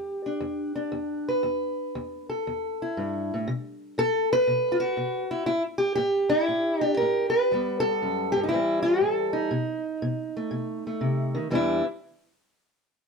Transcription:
Already playing: E2 G4
0.26 D4
0.41 E2
0.76 D4
0.92 E2
1.28 B4
1.43 E2
1.95 E2
2.30 A4
2.47 E2
2.82 E4
2.97 G2
3.34 A2
3.48 B2
3.98 B2 A4
4.33 B4
4.47 B2
4.72 F4
4.80 F#4
4.97 B2
5.31 E4
5.46 A2 E4
5.78 G4
5.95 A2 G4
6.30 E4
6.48 A2
6.81 D4 G4
6.97 A#4
7.02 A2
7.30 B4
7.51 E2 G3 B3
7.80 A4
8.02 F#2
8.32 G4
8.36 G2
8.43 D#4
8.49 A2 E4
8.53 E3 G3 C4
8.83 A4
9.01 A2
9.33 D#4
9.51 B2
10.02 B2
10.37 A3
10.51 B2
10.87 A3
11.01 C3
11.35 D#3
11.50 E2 E3 G3 D4
11.55 E4

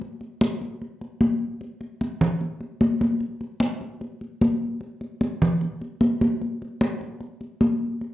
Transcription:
0.01 high conga
0.21 high conga
0.41 high conga
0.61 high conga
0.82 high conga
1.01 high conga
1.21 high conga
1.61 high conga
1.81 high conga
2.01 high conga
2.21 high conga, low conga
2.41 high conga
2.61 high conga
2.81 high conga
3.01 high conga
3.20 high conga
3.41 high conga
3.60 high conga
3.81 high conga
4.01 high conga
4.21 high conga
4.41 high conga
4.81 high conga
5.01 high conga
5.21 high conga
5.42 high conga, low conga
5.61 high conga
5.81 high conga
6.01 high conga
6.21 high conga
6.41 high conga
6.62 high conga
6.81 high conga
7.01 high conga
7.20 high conga
7.41 high conga
7.61 high conga
8.01 high conga

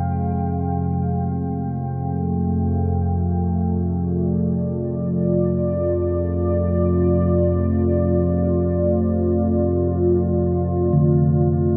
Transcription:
Already playing: F2 C3 G#3 G#4 F5 G5
0.77 A3
1.90 F4
3.48 D5
10.93 D3

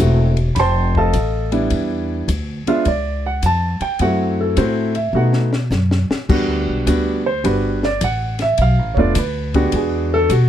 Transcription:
0.00 E1 A3 C4 E4 F#4
0.37 ride
0.55 F1 B5, kick, snare, ride
0.59 C5 G5 A5 C6
0.95 A4 D#5 F5 A5, kick
1.13 A1, kick, hi-hat pedal, ride
1.52 G3 B3 D4 E4, ride
1.70 E2, kick, ride
2.28 D2, kick, hi-hat pedal, ride
2.67 G#3 B3 D4 F4 E5, muted upright bass stroke, ride
2.85 C#2 D5, kick, ride
3.26 F#5
3.43 F2 A5, kick, hi-hat pedal, ride
3.81 G5, muted upright bass stroke, ride
3.99 F#2 A3 C4 E4 F#4 F#5, kick, ride
4.41 A4
4.57 A2 A3 C4 E4 F#4 C5, kick, hi-hat pedal, ride
4.95 E5, ride
5.13 B2 A3 B3 D#4 F#4 F#5
5.33 snare
5.53 snare
5.71 F#2, snare, hi-hat pedal
5.91 snare
6.10 muted upright bass stroke, snare
6.29 E2 G3 B3 D4 F#4, kick, crash
6.48 D2
6.68 B1
6.87 D2 G3 B3 D4 F#4, kick, hi-hat pedal, ride
7.26 C5
7.44 G1 G3 B3 D4 F#4 B4, kick, ride
7.83 D5, snare
8.01 A1 F#5, kick, hi-hat pedal, ride
8.39 E5, snare, ride
8.58 B1, kick, ride
8.62 F5
8.78 A1
8.95 F1 A3 B3 D4 F4 C#5, kick
9.00 D5
9.15 D2 B4, kick, hi-hat pedal, ride
9.54 G#3 B3 D4 F#4 G4, kick, ride
9.72 E2 G#4, kick, ride
10.14 A4
10.30 B2 F#4, kick, hi-hat pedal, ride

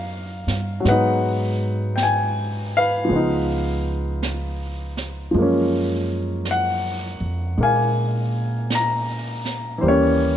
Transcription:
Already playing: F#2 F#3 A#3 C#4 D#4 F#4 D#5 F5
0.47 G2, snare
0.80 F#3
0.85 G#2 G#3 B3 F#5, brush sweep, snare
0.89 D#4 B4
1.96 G5, brush sweep, snare, hi-hat pedal
2.03 G#5
2.77 B4 F5
3.05 F3
3.09 C#2 G#3 B3, brush sweep
3.16 D#4
4.23 brush sweep, snare, hi-hat pedal
4.97 snare
5.31 F#2 F3 G#3, brush sweep
5.38 A#3 C#4
6.45 brush sweep, snare, hi-hat pedal
6.51 F#5
7.20 F2
7.58 A#2 G#3 A#3, brush sweep
7.63 F5 G#5
8.70 brush sweep, snare, hi-hat pedal
8.75 A#5
9.45 snare
9.78 E3 G3 C5
9.83 D#2 A#3, brush sweep
9.88 C#4 G4 C#5

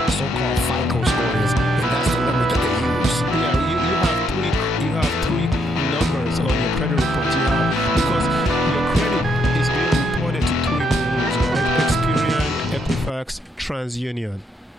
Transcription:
0.08 G1 G2 D3 G3, kick, snare, tambourine, crash
0.33 B1 B2 F#3 B3
0.57 E1 E2 B2 E3, kick, crash
0.83 E2 B2
1.03 B1 F#4, crash
1.07 E2 B2 E3 D4 G4, kick, snare, tambourine
1.31 G#1 E2 B2 D4 G4
1.56 B1 E2 B2 D4 G4, kick, crash
1.82 E2 B2 E3 B3 E4
2.05 B1 E2 B2 B3, kick, snare, tambourine, crash
2.09 E4
2.28 E2 B2
2.33 B3 E4
2.52 E1 E2 B2 E3, kick, crash
2.57 B3 D4
2.78 E2 B2
2.82 B3 D4
3.01 A1 E2 B2, kick, snare, tambourine, crash
3.05 B3 D4
3.27 E2 B2 E3
3.32 E4
3.54 E1 E2 B2, kick, crash
3.78 E2 B2 E3
4.03 A#1 A#2 F3 A#3, kick, snare, tambourine, crash
4.28 G1 G2 D3 G3
4.52 A1 A2 E3 A3, kick, crash
4.77 A2 E3
5.02 E2 A2 E3 A3, kick, snare, tambourine, crash
5.24 C#2 A2
5.28 E3
5.51 E2 A2 E3, kick, crash
5.76 A2 E3 A3
6.01 E2 A2 E3, kick, snare, tambourine, crash
6.26 A2 E3
6.48 A1 A2 E3 A3, kick, crash
6.74 A2 E3
6.97 D2 A2 E3 F#4 G4, kick, snare, tambourine, crash
7.02 E4
7.22 A2 E3 A3 E4
7.26 G4
7.47 A1 A2 E3 E4, kick, crash
7.51 G4
7.70 A2 E3 A3
7.76 B3 E4
7.96 C#2 A2 E3 B3 E4, kick, snare, tambourine, crash
8.20 A2 E3 B3 E4
8.45 E1 E2 B2 E3, kick, crash
8.50 B3 D4
8.71 E2 B2 B3 D4
8.94 B1 E2 B2 E3, kick, snare, tambourine, crash
9.00 B3 D4
9.19 G#1 E2 B2
9.24 G#4
9.44 B1 E2 B2, kick, crash
9.68 E2 B2 E3
9.92 B1 E2 B2, kick, snare, tambourine, crash
10.18 E2 B2
10.41 E1 E2 B2 E3, kick, crash
10.67 E2 B2 D5
10.80 G4
10.90 A1 E2 B2, kick, snare, tambourine, crash
11.18 E2 B2 E3
11.27 A#4
11.31 B4
11.40 E1 E2 B2, kick, snare
11.52 F#4 G4, snare
11.64 E2 B2 E3
11.78 snare
11.89 G#1 E2 B2 E4, kick, snare, tambourine
12.14 E2 B2, snare
12.29 snare
12.39 E1 E2 B2 E3, kick, crash
12.63 G#1 E2 B2
12.88 G#1 E2 B2, snare, open hi-hat

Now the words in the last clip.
so-called FICO score is? And that's the number that they use. Yeah, you, you have three you have three numbers on your credit report. You have because your credit is being reported to three bureaus, right? Experian, Equifax, TransUnion.